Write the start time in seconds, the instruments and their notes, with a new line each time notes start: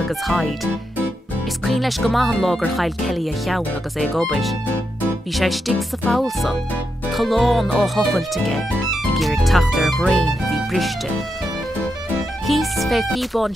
0.15 violin G5
0.27 upright bass A1, steel-string acoustic guitar E3 G3 C4 E4 A4, violin E5
0.62 steel-string acoustic guitar E3 G3 C4 E4 A4
0.96 steel-string acoustic guitar E3 G3 C4 E4 A4
1.29 upright bass E1, steel-string acoustic guitar E3 G3 C4 E4 A4
1.62 upright bass B1, steel-string acoustic guitar E3 G3 C4 E4 A4
1.96 upright bass C2, steel-string acoustic guitar E3 G3 C4 E4 A4
2.19 violin A5
2.30 upright bass D2, steel-string acoustic guitar D3 F3 A3 C4 D4 F4 A4, violin F5
2.64 steel-string acoustic guitar D3 F3 A3 C4 D4 F4 A4
2.98 steel-string acoustic guitar D3 F3 A3 C4 D4 F4 A4
3.31 upright bass A1, steel-string acoustic guitar D3 F3 A3 C4 D4 F4 A4
3.65 steel-string acoustic guitar D3 F3 A3 C4 D4 F4 A4
3.99 steel-string acoustic guitar D3 F3 A3 C4 D4 F4 A4
4.20 violin C6
4.32 upright bass A1, steel-string acoustic guitar E3 G3 C4 E4 A4, violin A5
4.67 steel-string acoustic guitar E3 G3 C4 E4 A4
5.00 steel-string acoustic guitar E3 G3 C4 E4 A4
5.34 upright bass E2, steel-string acoustic guitar E3 G3 C4 E4 A4
5.68 steel-string acoustic guitar E3 G3 C4 E4 A4
6.01 steel-string acoustic guitar E3 G3 C4 E4 A4
6.23 violin A5
6.35 upright bass E1, steel-string acoustic guitar E3 B3 D4 G#4 B4, violin G#5
6.70 steel-string acoustic guitar E3 B3 D4 G#4 B4
7.03 steel-string acoustic guitar E3 B3 D4 G#4 B4, violin D5
7.24 violin C5
7.36 upright bass B1, steel-string acoustic guitar E3 B3 D4 G#4 B4, violin B4
7.58 violin C5
7.71 steel-string acoustic guitar E3 B3 D4 G#4 B4, violin D5
7.91 violin D#5
8.04 steel-string acoustic guitar E3 B3 D4 G#4 B4, violin D5
8.24 violin D#5
8.36 upright bass A1, steel-string acoustic guitar E3 G3 C4 E4 A4, violin E5
8.57 violin G5
8.70 upright bass G1, steel-string acoustic guitar E3 G3 C4 E4 A4, violin B5
8.82 violin E6
8.93 violin D6
9.04 upright bass F1, steel-string acoustic guitar E3 G3 C4 E4 A4, violin C6
9.24 violin A5
9.37 upright bass E1, steel-string acoustic guitar E3 B3 D4 G#4 B4, violin G#5
9.58 violin B5
9.72 upright bass C2, steel-string acoustic guitar E3 B3 D4 G#4 B4, violin D6
9.92 violin C6
10.06 upright bass B1, steel-string acoustic guitar E3 B3 D4 G#4 B4, violin A5
10.26 violin A5
10.39 upright bass A1, steel-string acoustic guitar E3 G3 C4 E4 A4, violin G5
10.74 steel-string acoustic guitar E3 G3 C4 E4 A4, violin G5
10.95 violin F5
11.08 steel-string acoustic guitar E3 G3 C4 E4 A4, violin E5
11.40 upright bass E2, steel-string acoustic guitar E3 G3 C4 E4 A4, violin D5
11.63 violin C5
11.75 steel-string acoustic guitar E3 G3 C4 E4 A4
11.95 violin D5
12.05 steel-string acoustic guitar E3, violin D5 E5
12.09 steel-string acoustic guitar G3 C4 E4 A4
12.28 violin G5
12.41 upright bass A1, steel-string acoustic guitar E3 G3 C4 E4 A4, violin A5
12.61 violin G5
12.76 steel-string acoustic guitar E3 G3 C4 E4 A4
13.09 steel-string acoustic guitar E3 G3 C4 E4 A4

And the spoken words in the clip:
agus Hyde, Is cuoin leis go maithan lágur chail Kelly a cheann agus é gobais. Bhí sé stig sa fása, Tá lán á hochailte i ggéirigh tatar réin a bhí briste. Hís fé fibáin